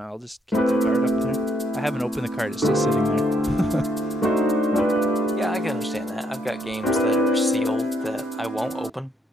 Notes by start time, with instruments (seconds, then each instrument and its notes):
0.52 grand piano A3 C4 E4, shaker
0.56 grand piano G4 B4
0.69 shaker
0.81 shaker
0.95 shaker
1.07 shaker
1.21 shaker
1.34 shaker
1.48 shaker
1.60 shaker
1.74 shaker
1.87 shaker
2.00 shaker
2.13 shaker
2.26 shaker
2.39 shaker
2.53 shaker
2.62 grand piano D3 A3 E4 F4, shaker
2.67 grand piano G4 B4
2.75 grand piano C5
2.79 shaker
2.92 shaker
3.05 shaker
3.18 shaker
3.32 shaker
3.44 shaker
3.58 shaker
3.71 shaker
3.84 shaker
3.97 shaker
4.11 shaker
4.22 grand piano A3 D4 D#4 F#4 C5, shaker
4.37 shaker
4.50 shaker
4.63 shaker
4.73 grand piano A3 D4 F4, shaker
4.77 grand piano G4 B4
4.90 shaker
5.02 shaker
5.16 shaker
5.28 shaker
5.42 shaker
5.55 shaker
5.69 shaker
5.81 shaker
5.95 shaker
6.08 shaker
6.21 shaker
6.34 shaker
6.47 shaker
6.60 shaker
6.74 shaker
6.83 grand piano C4 D4 E4, shaker
6.88 grand piano G4 A#4
6.96 grand piano B4
7.00 shaker
7.13 shaker
7.26 shaker
7.39 shaker
7.53 shaker
7.65 shaker
7.79 shaker
7.92 shaker
8.05 shaker
8.18 shaker
8.32 shaker
8.44 shaker
8.58 shaker
8.71 shaker
8.85 shaker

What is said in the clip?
I'll just keep the card up there. I haven't opened the card; it's still sitting there." Yeah, I can understand that. I've got games that are sealed that I won't open,